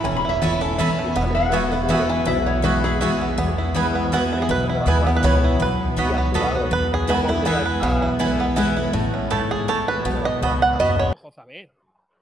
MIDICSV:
0, 0, Header, 1, 6, 480
1, 0, Start_track
1, 0, Key_signature, 4, "major"
1, 0, Tempo, 370828
1, 60, Time_signature, 3, 2, 24, 8
1, 14404, End_track
2, 0, Start_track
2, 0, Title_t, "Resonator guitar played with a steel bar"
2, 0, Program_c, 0, 25
2, 52, Note_on_c, 0, 80, 107
2, 211, Note_off_c, 0, 80, 0
2, 212, Note_on_c, 0, 83, 96
2, 371, Note_off_c, 0, 83, 0
2, 376, Note_on_c, 0, 76, 116
2, 1308, Note_off_c, 0, 76, 0
2, 1744, Note_on_c, 0, 78, 114
2, 2468, Note_off_c, 0, 78, 0
2, 2468, Note_on_c, 0, 76, 114
2, 2681, Note_off_c, 0, 76, 0
2, 2710, Note_on_c, 0, 80, 106
2, 2927, Note_off_c, 0, 80, 0
2, 2940, Note_on_c, 0, 76, 125
2, 3186, Note_on_c, 0, 73, 96
2, 3190, Note_off_c, 0, 76, 0
2, 3405, Note_off_c, 0, 73, 0
2, 3414, Note_on_c, 0, 71, 105
2, 3667, Note_off_c, 0, 71, 0
2, 3674, Note_on_c, 0, 68, 106
2, 4355, Note_off_c, 0, 68, 0
2, 14404, End_track
3, 0, Start_track
3, 0, Title_t, "Mandolin"
3, 0, Program_c, 1, 25
3, 540, Note_on_c, 1, 61, 78
3, 546, Note_on_c, 1, 69, 90
3, 550, Note_on_c, 1, 76, 95
3, 553, Note_on_c, 1, 83, 91
3, 665, Note_off_c, 1, 61, 0
3, 668, Note_off_c, 1, 69, 0
3, 670, Note_off_c, 1, 76, 0
3, 671, Note_off_c, 1, 83, 0
3, 1022, Note_on_c, 1, 61, 84
3, 1024, Note_on_c, 1, 69, 90
3, 1032, Note_on_c, 1, 76, 87
3, 1034, Note_on_c, 1, 83, 102
3, 1145, Note_off_c, 1, 61, 0
3, 1146, Note_off_c, 1, 69, 0
3, 1150, Note_off_c, 1, 76, 0
3, 1152, Note_off_c, 1, 83, 0
3, 1973, Note_on_c, 1, 59, 93
3, 1981, Note_on_c, 1, 66, 91
3, 1984, Note_on_c, 1, 76, 100
3, 1987, Note_on_c, 1, 80, 97
3, 2101, Note_off_c, 1, 59, 0
3, 2105, Note_off_c, 1, 66, 0
3, 2106, Note_off_c, 1, 76, 0
3, 2108, Note_off_c, 1, 80, 0
3, 2456, Note_on_c, 1, 59, 100
3, 2463, Note_on_c, 1, 66, 90
3, 2466, Note_on_c, 1, 76, 90
3, 2469, Note_on_c, 1, 80, 88
3, 2582, Note_off_c, 1, 59, 0
3, 2585, Note_off_c, 1, 66, 0
3, 2587, Note_off_c, 1, 76, 0
3, 2589, Note_off_c, 1, 80, 0
3, 3417, Note_on_c, 1, 59, 77
3, 3420, Note_on_c, 1, 66, 90
3, 3424, Note_on_c, 1, 76, 85
3, 3428, Note_on_c, 1, 80, 104
3, 3542, Note_off_c, 1, 59, 0
3, 3544, Note_off_c, 1, 66, 0
3, 3546, Note_off_c, 1, 76, 0
3, 3548, Note_off_c, 1, 80, 0
3, 3890, Note_on_c, 1, 59, 87
3, 3898, Note_on_c, 1, 66, 89
3, 3901, Note_on_c, 1, 76, 98
3, 3905, Note_on_c, 1, 80, 95
3, 4019, Note_off_c, 1, 59, 0
3, 4023, Note_off_c, 1, 66, 0
3, 4024, Note_off_c, 1, 76, 0
3, 4026, Note_off_c, 1, 80, 0
3, 4855, Note_on_c, 1, 59, 79
3, 4863, Note_on_c, 1, 64, 76
3, 4865, Note_on_c, 1, 71, 91
3, 4870, Note_on_c, 1, 80, 94
3, 4981, Note_off_c, 1, 59, 0
3, 4985, Note_off_c, 1, 64, 0
3, 4986, Note_off_c, 1, 71, 0
3, 4988, Note_off_c, 1, 80, 0
3, 5342, Note_on_c, 1, 59, 88
3, 5346, Note_on_c, 1, 64, 89
3, 5352, Note_on_c, 1, 71, 97
3, 5354, Note_on_c, 1, 80, 106
3, 5465, Note_off_c, 1, 59, 0
3, 5467, Note_off_c, 1, 64, 0
3, 5470, Note_off_c, 1, 71, 0
3, 5471, Note_off_c, 1, 80, 0
3, 6299, Note_on_c, 1, 59, 82
3, 6306, Note_on_c, 1, 64, 82
3, 6309, Note_on_c, 1, 71, 90
3, 6313, Note_on_c, 1, 80, 90
3, 6423, Note_off_c, 1, 59, 0
3, 6427, Note_off_c, 1, 64, 0
3, 6428, Note_off_c, 1, 71, 0
3, 6430, Note_off_c, 1, 80, 0
3, 6779, Note_on_c, 1, 59, 79
3, 6785, Note_on_c, 1, 64, 89
3, 6787, Note_on_c, 1, 71, 99
3, 6793, Note_on_c, 1, 80, 82
3, 6903, Note_off_c, 1, 59, 0
3, 6906, Note_off_c, 1, 64, 0
3, 6907, Note_off_c, 1, 71, 0
3, 6910, Note_off_c, 1, 80, 0
3, 7737, Note_on_c, 1, 59, 82
3, 7740, Note_on_c, 1, 66, 84
3, 7745, Note_on_c, 1, 75, 96
3, 7749, Note_on_c, 1, 83, 90
3, 7862, Note_off_c, 1, 59, 0
3, 7864, Note_off_c, 1, 66, 0
3, 7866, Note_off_c, 1, 75, 0
3, 7869, Note_off_c, 1, 83, 0
3, 8212, Note_on_c, 1, 59, 91
3, 8216, Note_on_c, 1, 66, 95
3, 8223, Note_on_c, 1, 75, 94
3, 8225, Note_on_c, 1, 83, 86
3, 8340, Note_off_c, 1, 59, 0
3, 8342, Note_off_c, 1, 66, 0
3, 8345, Note_off_c, 1, 75, 0
3, 8346, Note_off_c, 1, 83, 0
3, 9170, Note_on_c, 1, 59, 79
3, 9174, Note_on_c, 1, 64, 87
3, 9175, Note_on_c, 1, 71, 93
3, 9182, Note_on_c, 1, 80, 94
3, 9299, Note_off_c, 1, 59, 0
3, 9301, Note_off_c, 1, 64, 0
3, 9301, Note_off_c, 1, 71, 0
3, 9305, Note_off_c, 1, 80, 0
3, 9652, Note_on_c, 1, 59, 78
3, 9659, Note_on_c, 1, 64, 88
3, 9663, Note_on_c, 1, 71, 92
3, 9665, Note_on_c, 1, 80, 94
3, 9780, Note_off_c, 1, 59, 0
3, 9783, Note_off_c, 1, 64, 0
3, 9785, Note_off_c, 1, 71, 0
3, 9786, Note_off_c, 1, 80, 0
3, 10606, Note_on_c, 1, 59, 84
3, 10611, Note_on_c, 1, 64, 84
3, 10615, Note_on_c, 1, 71, 90
3, 10620, Note_on_c, 1, 80, 102
3, 10737, Note_off_c, 1, 59, 0
3, 10739, Note_off_c, 1, 64, 0
3, 10741, Note_off_c, 1, 71, 0
3, 10744, Note_off_c, 1, 80, 0
3, 11082, Note_on_c, 1, 59, 79
3, 11085, Note_on_c, 1, 64, 94
3, 11091, Note_on_c, 1, 71, 91
3, 11094, Note_on_c, 1, 80, 93
3, 11215, Note_off_c, 1, 59, 0
3, 11216, Note_off_c, 1, 64, 0
3, 11219, Note_off_c, 1, 71, 0
3, 11221, Note_off_c, 1, 80, 0
3, 12047, Note_on_c, 1, 57, 100
3, 12050, Note_on_c, 1, 64, 88
3, 12053, Note_on_c, 1, 73, 98
3, 12058, Note_on_c, 1, 81, 87
3, 12177, Note_off_c, 1, 57, 0
3, 12178, Note_off_c, 1, 64, 0
3, 12180, Note_off_c, 1, 73, 0
3, 12183, Note_off_c, 1, 81, 0
3, 12529, Note_on_c, 1, 57, 81
3, 12534, Note_on_c, 1, 64, 83
3, 12540, Note_on_c, 1, 73, 94
3, 12545, Note_on_c, 1, 81, 94
3, 12658, Note_off_c, 1, 57, 0
3, 12661, Note_off_c, 1, 64, 0
3, 12664, Note_off_c, 1, 73, 0
3, 12666, Note_off_c, 1, 81, 0
3, 13493, Note_on_c, 1, 59, 87
3, 13496, Note_on_c, 1, 66, 92
3, 13502, Note_on_c, 1, 75, 82
3, 13508, Note_on_c, 1, 83, 100
3, 13620, Note_off_c, 1, 59, 0
3, 13622, Note_off_c, 1, 66, 0
3, 13625, Note_off_c, 1, 75, 0
3, 13628, Note_off_c, 1, 83, 0
3, 13972, Note_on_c, 1, 59, 87
3, 13979, Note_on_c, 1, 66, 89
3, 13981, Note_on_c, 1, 75, 93
3, 13984, Note_on_c, 1, 83, 103
3, 14100, Note_off_c, 1, 59, 0
3, 14103, Note_off_c, 1, 66, 0
3, 14104, Note_off_c, 1, 75, 0
3, 14106, Note_off_c, 1, 83, 0
3, 14404, End_track
4, 0, Start_track
4, 0, Title_t, "Five-string banjo"
4, 0, Program_c, 2, 105
4, 0, Note_on_c, 2, 64, 66
4, 0, Note_on_c, 2, 69, 66
4, 63, Note_on_c, 2, 61, 62
4, 269, Note_off_c, 2, 69, 0
4, 317, Note_off_c, 2, 64, 0
4, 322, Note_on_c, 2, 64, 58
4, 526, Note_off_c, 2, 61, 0
4, 541, Note_on_c, 2, 61, 66
4, 795, Note_on_c, 2, 69, 64
4, 1009, Note_off_c, 2, 64, 0
4, 1014, Note_on_c, 2, 64, 66
4, 1227, Note_off_c, 2, 61, 0
4, 1279, Note_on_c, 2, 57, 60
4, 1453, Note_off_c, 2, 69, 0
4, 1499, Note_off_c, 2, 57, 0
4, 1507, Note_on_c, 2, 59, 83
4, 1762, Note_off_c, 2, 64, 0
4, 1767, Note_on_c, 2, 64, 66
4, 1977, Note_off_c, 2, 59, 0
4, 1982, Note_on_c, 2, 59, 66
4, 2237, Note_off_c, 2, 64, 0
4, 2237, Note_on_c, 2, 64, 67
4, 2457, Note_off_c, 2, 64, 0
4, 2457, Note_on_c, 2, 64, 67
4, 2699, Note_off_c, 2, 64, 0
4, 2714, Note_on_c, 2, 64, 65
4, 2917, Note_off_c, 2, 64, 0
4, 2932, Note_on_c, 2, 64, 68
4, 3187, Note_off_c, 2, 59, 0
4, 3192, Note_on_c, 2, 59, 65
4, 3399, Note_off_c, 2, 64, 0
4, 3415, Note_on_c, 2, 64, 62
4, 3663, Note_off_c, 2, 64, 0
4, 3679, Note_on_c, 2, 64, 61
4, 3851, Note_off_c, 2, 59, 0
4, 3883, Note_off_c, 2, 64, 0
4, 3898, Note_on_c, 2, 64, 72
4, 4161, Note_on_c, 2, 59, 63
4, 4364, Note_off_c, 2, 59, 0
4, 4378, Note_off_c, 2, 64, 0
4, 4380, Note_on_c, 2, 59, 74
4, 4638, Note_on_c, 2, 64, 61
4, 4864, Note_on_c, 2, 68, 85
4, 5112, Note_off_c, 2, 59, 0
4, 5118, Note_on_c, 2, 59, 73
4, 5294, Note_off_c, 2, 64, 0
4, 5352, Note_on_c, 2, 66, 83
4, 5355, Note_off_c, 2, 68, 0
4, 5601, Note_on_c, 2, 64, 64
4, 5689, Note_off_c, 2, 66, 0
4, 5722, Note_on_c, 2, 68, 87
4, 5828, Note_off_c, 2, 68, 0
4, 5835, Note_on_c, 2, 71, 100
4, 6061, Note_off_c, 2, 64, 0
4, 6071, Note_off_c, 2, 71, 0
4, 6076, Note_on_c, 2, 64, 60
4, 6317, Note_on_c, 2, 68, 92
4, 6552, Note_off_c, 2, 59, 0
4, 6557, Note_on_c, 2, 59, 79
4, 6680, Note_off_c, 2, 64, 0
4, 6685, Note_on_c, 2, 71, 98
4, 6688, Note_off_c, 2, 68, 0
4, 6788, Note_on_c, 2, 73, 111
4, 6789, Note_off_c, 2, 71, 0
4, 7045, Note_on_c, 2, 64, 67
4, 7261, Note_off_c, 2, 64, 0
4, 7272, Note_off_c, 2, 73, 0
4, 7277, Note_on_c, 2, 71, 105
4, 7746, Note_on_c, 2, 66, 63
4, 7955, Note_off_c, 2, 71, 0
4, 7992, Note_off_c, 2, 59, 0
4, 7997, Note_on_c, 2, 59, 76
4, 8220, Note_on_c, 2, 69, 71
4, 8429, Note_off_c, 2, 66, 0
4, 8480, Note_on_c, 2, 66, 58
4, 8699, Note_off_c, 2, 66, 0
4, 8699, Note_off_c, 2, 69, 0
4, 8709, Note_on_c, 2, 71, 118
4, 8970, Note_off_c, 2, 71, 0
4, 8981, Note_on_c, 2, 68, 105
4, 9190, Note_on_c, 2, 66, 100
4, 9196, Note_off_c, 2, 68, 0
4, 9436, Note_on_c, 2, 64, 97
4, 9451, Note_off_c, 2, 66, 0
4, 9647, Note_off_c, 2, 64, 0
4, 9652, Note_on_c, 2, 68, 96
4, 9810, Note_off_c, 2, 59, 0
4, 9904, Note_off_c, 2, 68, 0
4, 9909, Note_on_c, 2, 71, 90
4, 10134, Note_on_c, 2, 59, 85
4, 10359, Note_off_c, 2, 71, 0
4, 10386, Note_on_c, 2, 64, 63
4, 10595, Note_off_c, 2, 64, 0
4, 10610, Note_on_c, 2, 64, 58
4, 10823, Note_off_c, 2, 59, 0
4, 10871, Note_on_c, 2, 59, 77
4, 11071, Note_off_c, 2, 64, 0
4, 11087, Note_on_c, 2, 64, 64
4, 11331, Note_off_c, 2, 64, 0
4, 11347, Note_on_c, 2, 64, 61
4, 11530, Note_off_c, 2, 59, 0
4, 11567, Note_on_c, 2, 57, 75
4, 11572, Note_off_c, 2, 64, 0
4, 11827, Note_on_c, 2, 61, 60
4, 12050, Note_on_c, 2, 69, 81
4, 12259, Note_off_c, 2, 57, 0
4, 12310, Note_on_c, 2, 68, 91
4, 12321, Note_off_c, 2, 69, 0
4, 12488, Note_off_c, 2, 61, 0
4, 12540, Note_on_c, 2, 69, 86
4, 12541, Note_off_c, 2, 68, 0
4, 12791, Note_on_c, 2, 71, 94
4, 12806, Note_off_c, 2, 69, 0
4, 13016, Note_on_c, 2, 59, 77
4, 13267, Note_off_c, 2, 71, 0
4, 13272, Note_on_c, 2, 75, 109
4, 13479, Note_off_c, 2, 75, 0
4, 13503, Note_on_c, 2, 66, 58
4, 13749, Note_on_c, 2, 78, 105
4, 13972, Note_off_c, 2, 78, 0
4, 13977, Note_on_c, 2, 75, 101
4, 14188, Note_off_c, 2, 66, 0
4, 14225, Note_off_c, 2, 75, 0
4, 14230, Note_on_c, 2, 73, 89
4, 14269, Note_off_c, 2, 59, 0
4, 14404, Note_off_c, 2, 73, 0
4, 14404, End_track
5, 0, Start_track
5, 0, Title_t, "Steel-string acoustic guitar"
5, 0, Program_c, 3, 25
5, 62, Note_on_c, 3, 40, 87
5, 538, Note_on_c, 3, 52, 87
5, 547, Note_on_c, 3, 59, 97
5, 554, Note_on_c, 3, 61, 89
5, 563, Note_on_c, 3, 64, 99
5, 774, Note_off_c, 3, 64, 0
5, 787, Note_off_c, 3, 52, 0
5, 789, Note_on_c, 3, 64, 60
5, 792, Note_off_c, 3, 59, 0
5, 795, Note_off_c, 3, 61, 0
5, 814, Note_on_c, 3, 61, 50
5, 976, Note_off_c, 3, 40, 0
5, 1005, Note_off_c, 3, 64, 0
5, 1015, Note_off_c, 3, 61, 0
5, 1018, Note_on_c, 3, 52, 96
5, 1026, Note_on_c, 3, 59, 99
5, 1031, Note_on_c, 3, 61, 108
5, 1044, Note_on_c, 3, 64, 109
5, 1476, Note_off_c, 3, 52, 0
5, 1480, Note_off_c, 3, 59, 0
5, 1482, Note_off_c, 3, 61, 0
5, 1489, Note_off_c, 3, 64, 0
5, 1496, Note_on_c, 3, 40, 96
5, 1964, Note_on_c, 3, 52, 87
5, 1978, Note_on_c, 3, 56, 85
5, 1984, Note_on_c, 3, 59, 92
5, 1990, Note_on_c, 3, 66, 105
5, 2206, Note_off_c, 3, 66, 0
5, 2220, Note_off_c, 3, 52, 0
5, 2221, Note_on_c, 3, 66, 57
5, 2227, Note_off_c, 3, 56, 0
5, 2230, Note_off_c, 3, 59, 0
5, 2247, Note_on_c, 3, 59, 47
5, 2413, Note_off_c, 3, 40, 0
5, 2441, Note_off_c, 3, 66, 0
5, 2441, Note_on_c, 3, 52, 104
5, 2442, Note_off_c, 3, 59, 0
5, 2447, Note_on_c, 3, 56, 97
5, 2458, Note_on_c, 3, 59, 111
5, 2462, Note_on_c, 3, 66, 104
5, 2907, Note_off_c, 3, 52, 0
5, 2910, Note_off_c, 3, 56, 0
5, 2915, Note_off_c, 3, 59, 0
5, 2918, Note_off_c, 3, 66, 0
5, 2918, Note_on_c, 3, 47, 97
5, 3396, Note_on_c, 3, 52, 85
5, 3411, Note_on_c, 3, 56, 86
5, 3413, Note_on_c, 3, 59, 89
5, 3422, Note_on_c, 3, 66, 100
5, 3656, Note_off_c, 3, 52, 0
5, 3660, Note_off_c, 3, 66, 0
5, 3663, Note_off_c, 3, 56, 0
5, 3664, Note_off_c, 3, 59, 0
5, 3675, Note_on_c, 3, 66, 61
5, 3694, Note_on_c, 3, 59, 43
5, 3843, Note_off_c, 3, 47, 0
5, 3888, Note_off_c, 3, 66, 0
5, 3893, Note_on_c, 3, 52, 100
5, 3897, Note_off_c, 3, 59, 0
5, 3908, Note_on_c, 3, 56, 102
5, 3912, Note_on_c, 3, 59, 99
5, 3921, Note_on_c, 3, 66, 114
5, 4353, Note_off_c, 3, 52, 0
5, 4360, Note_off_c, 3, 56, 0
5, 4363, Note_off_c, 3, 59, 0
5, 4367, Note_off_c, 3, 66, 0
5, 4370, Note_on_c, 3, 40, 99
5, 4847, Note_on_c, 3, 52, 93
5, 4853, Note_on_c, 3, 56, 84
5, 4865, Note_on_c, 3, 59, 87
5, 4870, Note_on_c, 3, 64, 98
5, 5289, Note_off_c, 3, 40, 0
5, 5310, Note_off_c, 3, 52, 0
5, 5313, Note_off_c, 3, 56, 0
5, 5319, Note_off_c, 3, 59, 0
5, 5321, Note_off_c, 3, 64, 0
5, 5332, Note_on_c, 3, 52, 96
5, 5341, Note_on_c, 3, 56, 91
5, 5349, Note_on_c, 3, 59, 102
5, 5359, Note_on_c, 3, 64, 103
5, 5792, Note_off_c, 3, 52, 0
5, 5797, Note_off_c, 3, 56, 0
5, 5801, Note_off_c, 3, 59, 0
5, 5806, Note_off_c, 3, 64, 0
5, 5811, Note_on_c, 3, 47, 89
5, 6288, Note_on_c, 3, 52, 92
5, 6299, Note_on_c, 3, 56, 91
5, 6312, Note_on_c, 3, 59, 86
5, 6317, Note_on_c, 3, 64, 94
5, 6541, Note_off_c, 3, 52, 0
5, 6543, Note_off_c, 3, 64, 0
5, 6547, Note_off_c, 3, 56, 0
5, 6554, Note_off_c, 3, 59, 0
5, 6559, Note_on_c, 3, 64, 51
5, 6580, Note_on_c, 3, 59, 52
5, 6730, Note_off_c, 3, 47, 0
5, 6766, Note_off_c, 3, 59, 0
5, 6767, Note_on_c, 3, 52, 93
5, 6769, Note_off_c, 3, 64, 0
5, 6776, Note_on_c, 3, 56, 97
5, 6782, Note_on_c, 3, 59, 108
5, 6790, Note_on_c, 3, 64, 101
5, 7230, Note_off_c, 3, 52, 0
5, 7234, Note_off_c, 3, 56, 0
5, 7238, Note_off_c, 3, 59, 0
5, 7241, Note_off_c, 3, 64, 0
5, 7245, Note_on_c, 3, 47, 86
5, 7721, Note_on_c, 3, 54, 78
5, 7727, Note_on_c, 3, 59, 94
5, 7737, Note_on_c, 3, 63, 89
5, 7743, Note_on_c, 3, 66, 81
5, 8167, Note_off_c, 3, 47, 0
5, 8187, Note_off_c, 3, 54, 0
5, 8190, Note_off_c, 3, 59, 0
5, 8195, Note_off_c, 3, 63, 0
5, 8198, Note_off_c, 3, 66, 0
5, 8208, Note_on_c, 3, 54, 95
5, 8219, Note_on_c, 3, 59, 106
5, 8226, Note_on_c, 3, 63, 94
5, 8234, Note_on_c, 3, 66, 95
5, 8671, Note_off_c, 3, 54, 0
5, 8676, Note_off_c, 3, 59, 0
5, 8679, Note_off_c, 3, 63, 0
5, 8683, Note_off_c, 3, 66, 0
5, 8685, Note_on_c, 3, 40, 87
5, 9157, Note_on_c, 3, 52, 88
5, 9164, Note_on_c, 3, 56, 86
5, 9174, Note_on_c, 3, 59, 90
5, 9184, Note_on_c, 3, 64, 97
5, 9411, Note_off_c, 3, 64, 0
5, 9416, Note_off_c, 3, 52, 0
5, 9420, Note_off_c, 3, 56, 0
5, 9425, Note_off_c, 3, 59, 0
5, 9427, Note_on_c, 3, 64, 61
5, 9446, Note_on_c, 3, 59, 40
5, 9607, Note_off_c, 3, 40, 0
5, 9641, Note_off_c, 3, 59, 0
5, 9644, Note_off_c, 3, 64, 0
5, 9645, Note_on_c, 3, 52, 93
5, 9654, Note_on_c, 3, 56, 101
5, 9657, Note_on_c, 3, 59, 94
5, 9669, Note_on_c, 3, 64, 101
5, 10109, Note_off_c, 3, 52, 0
5, 10113, Note_off_c, 3, 56, 0
5, 10115, Note_off_c, 3, 59, 0
5, 10121, Note_off_c, 3, 64, 0
5, 10133, Note_on_c, 3, 47, 95
5, 10602, Note_on_c, 3, 52, 82
5, 10608, Note_on_c, 3, 56, 92
5, 10613, Note_on_c, 3, 59, 88
5, 10625, Note_on_c, 3, 64, 95
5, 11051, Note_off_c, 3, 47, 0
5, 11067, Note_off_c, 3, 52, 0
5, 11070, Note_off_c, 3, 56, 0
5, 11073, Note_off_c, 3, 59, 0
5, 11079, Note_off_c, 3, 64, 0
5, 11081, Note_on_c, 3, 52, 99
5, 11090, Note_on_c, 3, 56, 107
5, 11098, Note_on_c, 3, 59, 108
5, 11106, Note_on_c, 3, 64, 103
5, 11330, Note_off_c, 3, 64, 0
5, 11338, Note_off_c, 3, 52, 0
5, 11342, Note_off_c, 3, 56, 0
5, 11345, Note_on_c, 3, 64, 63
5, 11346, Note_off_c, 3, 59, 0
5, 11369, Note_on_c, 3, 59, 55
5, 11563, Note_off_c, 3, 64, 0
5, 11564, Note_on_c, 3, 45, 93
5, 11575, Note_off_c, 3, 59, 0
5, 12043, Note_on_c, 3, 44, 85
5, 12486, Note_off_c, 3, 45, 0
5, 12508, Note_off_c, 3, 44, 0
5, 12533, Note_on_c, 3, 45, 97
5, 12993, Note_off_c, 3, 45, 0
5, 13010, Note_on_c, 3, 47, 89
5, 13493, Note_on_c, 3, 44, 88
5, 13929, Note_off_c, 3, 47, 0
5, 13953, Note_off_c, 3, 44, 0
5, 13976, Note_on_c, 3, 42, 97
5, 14404, Note_off_c, 3, 42, 0
5, 14404, End_track
6, 0, Start_track
6, 0, Title_t, "Upright bass"
6, 0, Program_c, 4, 32
6, 57, Note_on_c, 4, 28, 92
6, 1025, Note_off_c, 4, 28, 0
6, 1501, Note_on_c, 4, 28, 93
6, 2466, Note_off_c, 4, 28, 0
6, 2934, Note_on_c, 4, 35, 82
6, 3902, Note_off_c, 4, 35, 0
6, 4377, Note_on_c, 4, 40, 91
6, 5344, Note_off_c, 4, 40, 0
6, 5811, Note_on_c, 4, 35, 93
6, 6135, Note_off_c, 4, 35, 0
6, 6290, Note_on_c, 4, 39, 88
6, 6701, Note_off_c, 4, 39, 0
6, 6767, Note_on_c, 4, 37, 91
6, 7179, Note_off_c, 4, 37, 0
6, 7252, Note_on_c, 4, 35, 98
6, 7576, Note_off_c, 4, 35, 0
6, 7735, Note_on_c, 4, 37, 77
6, 8144, Note_off_c, 4, 37, 0
6, 8217, Note_on_c, 4, 39, 81
6, 8625, Note_off_c, 4, 39, 0
6, 8693, Note_on_c, 4, 40, 99
6, 9662, Note_off_c, 4, 40, 0
6, 10121, Note_on_c, 4, 35, 84
6, 11093, Note_off_c, 4, 35, 0
6, 11569, Note_on_c, 4, 33, 92
6, 12539, Note_off_c, 4, 33, 0
6, 13006, Note_on_c, 4, 35, 86
6, 13332, Note_off_c, 4, 35, 0
6, 13484, Note_on_c, 4, 37, 79
6, 13898, Note_off_c, 4, 37, 0
6, 13967, Note_on_c, 4, 39, 92
6, 14380, Note_off_c, 4, 39, 0
6, 14404, End_track
0, 0, End_of_file